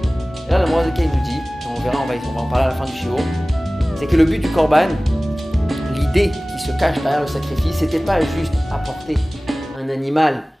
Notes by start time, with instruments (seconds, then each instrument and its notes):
0.03 fingered electric bass B1, string machine D3 A3 B3 D4, reed electric piano B3 D4 F#4 A4 C#5, flugelhorn E5, kick, closed hi-hat, tambourine
0.20 closed hi-hat
0.34 closed hi-hat, tambourine
0.49 fingered electric bass C#2, reed electric piano B3 C#4 F#4 A4 C#5, kick, closed hi-hat
0.54 reed electric piano D4, flugelhorn F#5
0.66 fingered electric bass B1, clean electric guitar D4 A4 C#5, snare, tambourine
0.83 closed hi-hat
0.97 flugelhorn G#5, kick, open hi-hat, tambourine
1.14 fingered electric bass D2, kick, closed hi-hat, tambourine
1.30 closed hi-hat, tambourine
1.45 closed hi-hat
1.61 muted fingered electric bass stroke, closed hi-hat, tambourine
1.76 fingered electric bass A1, snare, closed hi-hat, tambourine
1.91 clean electric guitar D4 A4 C#5, flugelhorn A5, snare, tambourine
2.07 closed hi-hat
2.22 fingered electric bass D2, reed electric piano B3 D4 F#4 A4 C#5, closed hi-hat, tambourine
2.38 closed hi-hat, tambourine
2.54 fingered electric bass E2, string machine D3 G3 B3 E4, reed electric piano B3 D4 E4 G4 D5, flugelhorn G5, kick, closed hi-hat, tambourine
2.71 closed hi-hat
2.85 closed hi-hat, tambourine
3.01 fingered electric bass F#2, reed electric piano B3 D4 E4 G4 D5, flugelhorn F#5, closed hi-hat
3.17 fingered electric bass E2, clean electric guitar D4 G4 B4, snare, tambourine
3.32 closed hi-hat, tambourine
3.49 flugelhorn E5, kick, closed hi-hat, tambourine
3.65 fingered electric bass G2, closed hi-hat, tambourine
3.79 fingered electric bass A1, string machine B2 A3 G4, reed electric piano A3 C#4 E4 G4 B4, flugelhorn C#5, kick, closed hi-hat, tambourine
3.96 muted fingered electric bass stroke, closed hi-hat
4.12 fingered electric bass G1, kick, closed hi-hat, tambourine
4.27 closed hi-hat, tambourine
4.44 fingered electric bass A1, clean electric guitar C#4 G4 B4, flugelhorn B4, snare, tambourine
4.58 closed hi-hat
4.74 reed electric piano A3 C#4 E4 G4 B4, clean electric guitar C#4 G4 B4, open hi-hat, tambourine
4.90 fingered electric bass G1, closed hi-hat, tambourine
5.05 fingered electric bass D2, string machine E3 D4 F#4, reed electric piano A3 D4 E4 F#4 D5, kick, closed hi-hat, tambourine
5.09 flugelhorn D5
5.22 closed hi-hat
5.37 closed hi-hat, tambourine
5.53 fingered electric bass E2, reed electric piano A3 D4 E4 F#4 G#4, flugelhorn E5, kick, closed hi-hat
5.69 fingered electric bass D2, clean electric guitar E4 F#4 C#5, snare, tambourine
5.86 closed hi-hat
6.01 flugelhorn F#5, kick, open hi-hat, tambourine
6.17 fingered electric bass F#2, kick, closed hi-hat, tambourine
6.33 closed hi-hat, tambourine
6.48 muted fingered electric bass stroke, closed hi-hat
6.64 fingered electric bass C#2, closed hi-hat, tambourine
6.79 snare, closed hi-hat, tambourine
6.95 clean electric guitar E4 F#4 C#5, flugelhorn C#5, snare, tambourine
7.11 closed hi-hat
7.25 fingered electric bass D2, reed electric piano A3 D4 E4 F#4 C#5, closed hi-hat, tambourine
7.42 snare, closed hi-hat, tambourine
7.57 fingered electric bass E1, string machine F#3, reed electric piano G#3 D4 E4 F#4 D5, flugelhorn D5, kick, closed hi-hat, tambourine
7.74 closed hi-hat
7.88 closed hi-hat, tambourine
8.04 fingered electric bass F#1, reed electric piano G#3 D4 E4 F#4 C#5, closed hi-hat
8.09 flugelhorn E5
8.21 fingered electric bass E1, clean electric guitar D4 G#4 C#5, snare, tambourine
8.35 closed hi-hat, tambourine
8.53 flugelhorn F#5, kick, open hi-hat, tambourine
8.70 fingered electric bass G#1, closed hi-hat
8.85 closed hi-hat, tambourine
9.00 closed hi-hat
9.16 kick, closed hi-hat, tambourine
9.31 snare, closed hi-hat, tambourine
9.47 clean electric guitar D4 G#4 C#5, flugelhorn B4, snare, tambourine
9.63 closed hi-hat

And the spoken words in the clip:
Et là, le Moradeka, nous dit, on verra, on va, en parler à la fin du shiur, c'est que le but du korban, l'idée qui se cache derrière le sacrifice, c'était pas juste apporter un animal